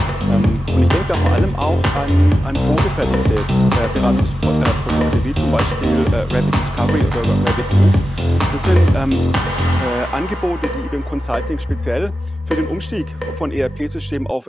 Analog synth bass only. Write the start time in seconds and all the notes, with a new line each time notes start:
0.21 G1
0.68 F1
1.15 F1
1.61 F1
2.08 F1
2.55 C2
3.02 C2
3.49 C2
3.96 C2
4.43 D#2
4.89 D#2
5.36 D#2
5.83 D#2
6.30 G1
6.77 G1
7.24 G1
7.71 G1
8.18 F1
8.64 F1
9.11 F1
9.58 F1
9.82 C2
11.69 D#2
13.57 G1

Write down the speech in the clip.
Ähm, und ich denke da vor allem auch an, an vorgefertigte äh, Beratungsprodukte, wie zum Beispiel äh, Rapid Discovery oder Rapid Move. Das sind ähm, äh, Angebote, die IBM Consulting speziell für den Umstieg von ERP-Systemen auf